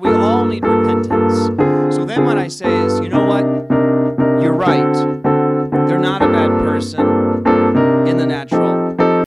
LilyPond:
\new Staff \with { instrumentName = "Grand piano" } { \time 4/4 \key g \minor \tempo 4 = 156 <g, bes f' a'>4 r8 <g, bes f' a'>4 r16 <g, bes f' a'>8. r8 | <d c' f' aes'>4 r8 <d c' f' aes'>8 r8. <g, b f' a'>8. r8 | <c d' ees' bes'>4 r8 <c d' ees' bes'>4 r16 <c d' ees' bes'>8. r8 | <d c' fis' a'>4 r8 <d c' fis' a'>4 r16 <d c' fis' a'>8. r8 |
<g, bes c' d' f' a'>4. r8 <g, bes c' d' f' a'>4 r16 <g, bes c' d' f' a'>8 r16 | <c d' ees' bes'>4. r8 <f c' ees' g' a'>4 r16 <f c' ees' g' a'>8 r16 | }